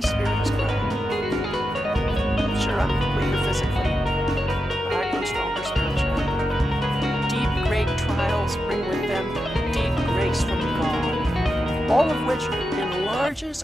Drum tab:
HH |xxxxxxxxx|xxxxxxxxx|xxxxxxxxx|xxxxxxxxx|
SD |--ooo-oo-|--o---oo-|--o---o-o|--o--oo--|
BD |o--------|oo--o---o|o--------|oo--o---o|

HH |xxxxxxxxx|xxxxxxxxx|xxxxxxxxx|
SD |--o---o-o|--o--oo--|--o---o-o|
BD |o--------|oo--o---o|o--------|